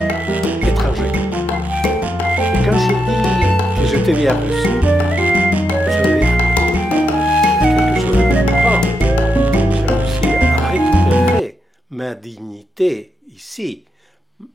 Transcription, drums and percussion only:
0.09 high bongo medium
0.09 high conga soft
0.09 long guiro medium
0.09 claves medium
0.26 high conga soft
0.43 high bongo medium
0.43 high conga medium
0.43 short guiro medium
0.61 high bongo soft
0.61 high conga soft
0.61 short guiro medium
0.61 claves medium
0.79 high bongo medium
0.79 high conga soft
0.79 long guiro medium
0.96 high bongo soft
0.96 high conga soft
1.14 high bongo soft
1.14 low bongo medium
1.14 high conga medium
1.14 short guiro medium
1.14 claves medium
1.31 high bongo soft
1.31 high conga soft
1.31 short guiro medium
1.49 high bongo medium
1.49 high conga soft
1.49 long guiro medium
1.67 high conga soft
1.84 high bongo medium
1.84 high conga medium
1.84 short guiro medium
1.84 claves medium
2.02 high bongo soft
2.02 high conga soft
2.02 short guiro medium
2.19 high bongo medium
2.19 high conga soft
2.19 long guiro medium
2.37 high bongo soft
2.37 high conga soft
2.37 claves medium
2.54 high bongo soft
2.54 low bongo medium
2.54 high conga medium
2.54 short guiro medium
2.72 high bongo soft
2.72 high conga medium
2.72 short guiro medium
2.89 high bongo medium
2.89 high conga soft
2.89 long guiro medium
2.89 claves medium
3.08 high conga soft
3.24 high bongo medium
3.24 high conga medium
3.24 short guiro medium
3.42 high bongo soft
3.42 high conga soft
3.42 short guiro medium
3.42 claves medium
3.59 high bongo medium
3.59 high conga soft
3.59 long guiro medium
3.76 high bongo soft
3.76 high conga soft
3.94 high bongo soft
3.94 low bongo medium
3.94 high conga medium
3.94 short guiro medium
3.94 claves medium
4.12 high bongo soft
4.12 high conga soft
4.12 short guiro medium
4.29 high bongo medium
4.29 high conga soft
4.29 long guiro medium
4.47 high conga soft
4.64 high bongo medium
4.64 high conga medium
4.64 short guiro medium
4.64 claves medium
4.82 high bongo soft
4.82 high conga soft
4.82 short guiro medium
4.99 high bongo medium
4.99 high conga soft
4.99 long guiro medium
5.17 high bongo soft
5.17 high conga soft
5.17 claves medium
5.34 high bongo soft
5.34 low bongo medium
5.34 high conga medium
5.34 short guiro medium
5.52 high bongo soft
5.52 high conga medium
5.52 short guiro medium
5.70 high bongo medium
5.70 high conga soft
5.70 long guiro medium
5.70 claves medium
5.87 high conga soft
6.04 high bongo medium
6.04 high conga medium
6.04 short guiro medium
6.22 high bongo soft
6.22 high conga soft
6.22 short guiro medium
6.22 claves medium
6.39 high bongo medium
6.39 high conga soft
6.39 long guiro medium
6.57 high bongo medium
6.57 high conga soft
6.68 high bongo medium
6.74 high conga medium
6.74 short guiro medium
6.74 claves medium
6.91 low bongo loud
6.91 high conga soft
6.91 short guiro medium
7.08 high bongo medium
7.08 high conga soft
7.08 long guiro medium
7.26 high conga soft
7.43 high bongo medium
7.43 high conga medium
7.43 short guiro medium
7.43 claves medium
7.61 high bongo soft
7.61 high conga soft
7.61 short guiro medium
7.78 high bongo medium
7.78 high conga soft
7.78 long guiro medium
7.95 high bongo soft
7.95 high conga soft
7.95 claves medium
8.13 high bongo soft
8.13 low bongo medium
8.13 high conga medium
8.13 short guiro medium
8.31 high bongo soft
8.31 high conga medium
8.31 short guiro medium
8.48 high bongo medium
8.48 high conga soft
8.48 long guiro medium
8.48 claves medium
8.66 high conga soft
8.83 high bongo medium
8.83 high conga medium
8.83 short guiro medium
9.00 high bongo soft
9.00 high conga soft
9.00 low conga medium
9.00 short guiro medium
9.00 claves medium
9.18 high bongo medium
9.18 high conga soft
9.18 long guiro medium
9.36 high bongo soft
9.36 high conga soft
9.53 high bongo soft
9.53 low bongo medium
9.53 high conga medium
9.53 short guiro medium
9.53 claves medium
9.70 high bongo soft
9.70 high conga soft
9.70 short guiro medium
9.88 high bongo medium
9.88 high conga soft
9.88 long guiro medium
10.06 high conga soft
10.23 high bongo medium
10.23 high conga medium
10.23 short guiro medium
10.23 claves medium
10.41 high bongo soft
10.41 high conga soft
10.41 short guiro medium
10.58 high bongo medium
10.58 high conga soft
10.58 long guiro medium
10.76 high bongo soft
10.76 high conga soft
10.76 claves medium
10.93 high bongo soft
10.93 low bongo medium
10.93 high conga medium
10.93 short guiro medium
11.11 high bongo soft
11.11 high conga medium
11.11 short guiro medium
11.28 high bongo medium
11.28 high conga soft
11.28 long guiro medium
11.28 claves medium

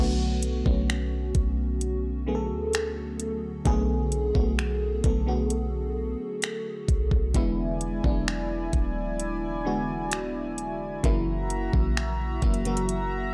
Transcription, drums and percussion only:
0.43 closed hi-hat medium
0.66 kick loud
0.90 finger snap loud
1.35 kick medium
1.35 closed hi-hat medium
1.81 closed hi-hat medium
2.73 finger snap loud
2.73 closed hi-hat medium
3.20 closed hi-hat medium
3.65 kick loud
3.65 closed hi-hat medium
4.12 closed hi-hat medium
4.35 kick medium
4.59 finger snap medium
5.04 kick medium
5.04 closed hi-hat medium
5.50 closed hi-hat medium
6.42 finger snap loud
6.42 closed hi-hat medium
6.88 kick loud
6.88 closed hi-hat medium
7.11 kick medium
7.34 kick loud
7.34 closed hi-hat medium
7.81 closed hi-hat medium
8.04 kick medium
8.28 finger snap loud
8.73 kick medium
8.73 closed hi-hat medium
9.20 closed hi-hat medium
10.12 finger snap loud
10.12 closed hi-hat medium
10.58 closed hi-hat medium
11.04 kick loud
11.04 closed hi-hat medium
11.50 closed hi-hat medium
11.73 kick loud
11.97 finger snap loud
12.42 kick medium
12.42 closed hi-hat soft
12.54 closed hi-hat soft
12.65 closed hi-hat medium
12.77 closed hi-hat medium
12.89 closed hi-hat medium

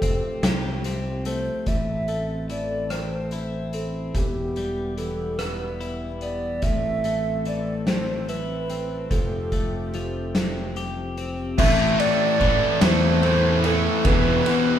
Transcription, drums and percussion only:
0.02 kick medium
0.02 closed hi-hat medium
0.43 snare loud
0.43 closed hi-hat medium
0.84 closed hi-hat medium
1.25 closed hi-hat medium
1.66 kick medium
1.66 closed hi-hat medium
2.08 closed hi-hat soft
2.50 closed hi-hat soft
2.90 cross-stick medium
2.90 closed hi-hat medium
3.31 closed hi-hat medium
3.73 closed hi-hat medium
4.15 kick loud
4.15 closed hi-hat medium
4.56 closed hi-hat medium
4.98 closed hi-hat soft
5.39 cross-stick loud
5.39 closed hi-hat medium
5.81 closed hi-hat soft
6.21 closed hi-hat soft
6.62 kick loud
6.62 closed hi-hat medium
7.04 closed hi-hat soft
7.45 closed hi-hat soft
7.87 snare medium
7.87 closed hi-hat medium
8.29 closed hi-hat soft
8.70 closed hi-hat medium
9.11 kick loud
9.11 closed hi-hat medium
9.52 kick medium
9.52 closed hi-hat medium
9.94 closed hi-hat soft
10.35 snare loud
10.35 closed hi-hat medium
10.76 closed hi-hat soft
11.17 closed hi-hat soft
11.58 kick loud
11.58 crash loud
12.00 ride medium
12.41 kick medium
12.41 ride medium
12.81 snare loud
12.81 ride loud
13.23 ride medium
13.64 ride medium
14.05 kick loud
14.05 ride loud
14.46 ride medium

